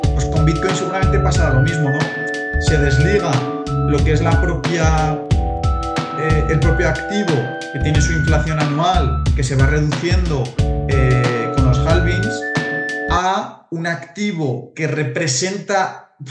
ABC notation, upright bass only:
X:1
M:4/4
L:1/16
Q:"Swing 16ths" 1/4=91
K:D
V:1 name="Upright bass" clef=bass
D,,3 z3 C,,2 A,,,2 z4 z _E,, | D,,3 z3 C,,2 A,,,2 z6 | E,,3 z3 D,,2 B,,,2 z4 z =F,, | E,,3 z3 D,,2 B,,,2 z6 |
D,,3 z3 C,,2 A,,,2 z4 z _E,, |]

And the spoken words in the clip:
Pues con Bitcoin seguramente pasará lo mismo, ¿no? Se desliga lo que es la propia, eh, el propio activo que tiene su inflación anual, que se va reduciendo eh, con los halvings, a un activo que representa